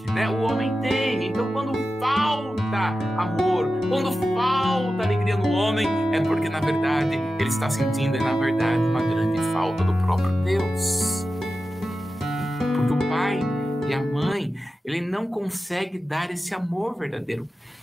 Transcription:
0.08 A2
0.49 C#4
0.91 A4
1.35 A3
1.74 A4
2.16 A3
2.58 A2
3.00 D4
3.39 F#4
3.82 F#3
4.22 F#4
4.63 F#3
5.03 G#2
5.44 D4
5.84 E4
6.24 E3
6.62 E4
7.01 E3
7.39 A2
7.80 C#4
8.20 E4
8.60 E3
8.99 E4
9.37 E3
9.78 F#2
10.18 C#4
10.59 A4
11.01 A3
11.42 A4
11.82 A3
12.21 D3
12.60 B3
13.00 A4
13.41 A3
13.82 A4
14.22 A3

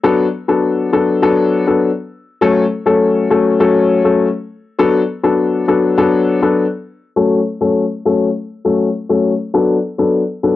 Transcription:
0.04 F#3 B3 D4 A4
0.48 F#3 B3 D4 A4
0.93 F#3 B3 D4 A4
1.22 F#3 B3 D4 A4
1.67 F#3 B3 D4 A4
2.41 F#3 A3 C#4 A4
2.86 F#3 A3 C#4 A4
3.30 F#3 A3 C#4 A4
3.60 F#3 A3 C#4 A4
4.04 F#3 A3 C#4 A4
4.79 F#3 B3 D4 A4
5.23 F#3 B3 D4 A4
5.68 F#3 B3 D4 A4
5.97 F#3 B3 D4 A4
6.42 F#3 B3 D4 A4
7.16 F#3 A3 C#4 A4
7.61 F#3 A3 C#4 A4
8.05 F#3 A3 C#4 A4
8.65 F#3 A3 C#4 A4
9.09 F#3 A3 C#4 A4
9.54 F#3 B3 D4 A4
9.98 F#3 B3 D4 A4
10.43 F#3 B3 D4 A4

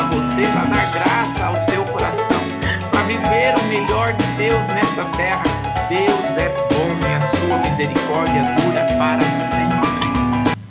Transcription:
0.00 E2 C#3 C#4 E4 B5 E6
0.10 C#2 E2 B2 B4 E5 G#5, kick, ride
0.28 E2 B2 B4 E5 G#5, ride
0.42 C#2 E2 C#3 E3 G#3 C#4 E4 B4 E5 G#5, snare
0.54 mid tom
0.62 E2 C#3 C#4 E4 B4 E5 G#5, floor tom
0.74 E1 E2 B4 E5 G#5, kick, crash
0.92 B4 E5 G#5, ride
1.04 B1 E3 G#3 C#4 E4 B4 E5 G#5, snare, ride
1.23 C#4 E4 B4 E5 G#5 B5, ride
1.35 G#1 F#2 B4 E5 G5 G#5, kick, ride
1.54 B4 E5 G#5, ride
1.68 B1 G#2 B4 D5 E5 G#5, snare, ride
1.87 B4 E5 G#5, ride
1.99 A1 A2 A4 C#5 E5 A5, kick, ride
2.13 G#4
2.18 A4 C#5 E5 A5, ride
2.29 F#2 E3 A3 C#4 F#4, snare, ride
2.49 C#4 F#4 C#5 E5 A5, ride
2.62 E2 F#2 C#5 E5 A5, kick, ride
2.81 C#5 E5 A5, ride
2.93 F#2 E3 A3 C#4 F#4 C#5 E5 A5, snare, ride
3.12 C#5 E5 A5, ride
3.20 E5 G5 G#5
3.25 E1 E2 B4 E5 G#5, kick, ride
3.43 B4 E5 G#5, ride
3.55 B1 E3 G#3 C#4 E4 B4 E5 G5 B5, snare, ride
3.75 C#4 E4 B4 E5 G5 G#5 B5, ride
3.84 G#1 B4 E5 G#5 A#5, kick, ride
3.89 B2 B5
4.06 B4 E5 G#5, ride
4.19 B1 E3 G#3 C#4 E4 B4 E5 G#5, snare, ride
4.37 B4 E5 G#5, ride
4.50 B1 E2 B4 E5 G#5, kick, ride
4.69 B4 E5 G#5, ride
4.81 C#2 E3 G#3 C#4 E4 E5 C#6, snare, ride
5.01 C#4 E4 B4 E5 G#5, ride
5.13 C#2 F#2 B4 E5 G#5 B5, kick, ride
5.31 B4 E5 G#5 C#6, ride
5.44 C#2 G#2 B4 E5 G#5 B5, kick, snare, ride
5.64 B4 E5 G#5, ride
5.75 A1 A2 C#5 E5 F#5 A5, kick, ride
5.94 C#5 E5 G#5 A5, ride
6.07 E2 E3 A3 C#4 F#4 C#5 E5 F#5 A5, snare, ride
6.23 C#4 F#4 C#5 E5 A5, ride
6.38 C#2 E2 C#5 E5 A5, kick, ride
6.55 C#5 E5 A5, ride
6.70 E2 E3 A3 C#4 F#4 C#5 E5 A5, snare, ride
6.89 C#5 E5 A5, ride
7.01 A1 A2 C5 E5 A5, kick, ride
7.20 C5 E5 A5, ride
7.32 F#2 E3 G3 C4 E4 C5 E5, snare, ride
7.50 C4 E4 C5 E5 F#5 A5, ride
7.58 G#5
7.63 E2 G2 C5 E5 A5, kick, ride
7.83 C5 E5 A5, ride
7.95 E3 G3 C4 E4 C5 E5 A5, snare, ride
8.13 C4 E4 C5 E5 A5 B5, ride
8.26 E1 E2 B2 B4 E5 G#5, kick, ride
8.43 E2 B2 E5 F#5 G#5, ride
8.47 B4
8.56 B1 E2 C#3 E3 G#3 C#4 E4 B4 E5 G#5, snare, ride
8.71 E4 D#5
8.76 E2 C#3 C#4 B4 E5 G#5, ride
8.88 G#1 E2 B2 B4 E5 G#5, kick, snare, ride
9.08 E2 B2 B4 E5 G#5, ride
9.20 B1 E2 C#3 E3 G#3 C#4 E4 B4 E5 G#5, snare, ride
9.39 E2 C#3 C#4 E4 B4 E5 G#5, ride
9.51 B1 E2 B2 B4 E5 G#5, kick, ride
9.70 E2 B2 B4 E5 G#5, ride
9.78 B5 C#6
9.83 C#2 E2 C#3 E3 G#3 C#4 E4 B4 D6, snare, ride
10.01 E2 C#3 B4 E5 G#5 B5 D6, ride
10.14 C#2 E2 B2 B4 E5 G#5 B5 D6, kick, ride
10.32 E2 B2 B4 E5 G5 G#5 B5, ride
10.45 C#2 E2 C#3 E3 G#3 C#4 E4 B4 E5 G5 G#5 B5, kick, snare, ride

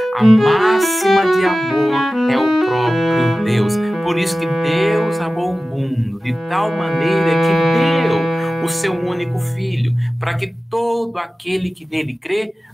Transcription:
0.20 A3
0.40 G#4
0.60 F#4
0.83 E4
1.04 G4
1.25 F#4
1.46 E4
1.69 D#4
1.92 C#4
2.14 B3
2.37 D#4
2.61 F#4
2.87 E3 E4
3.39 G#3
3.93 E3
6.26 E3

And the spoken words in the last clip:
A máxima de amor é o próprio Deus. Por isso que Deus amou o mundo de tal maneira que deu o seu único filho, para que todo aquele que nele crê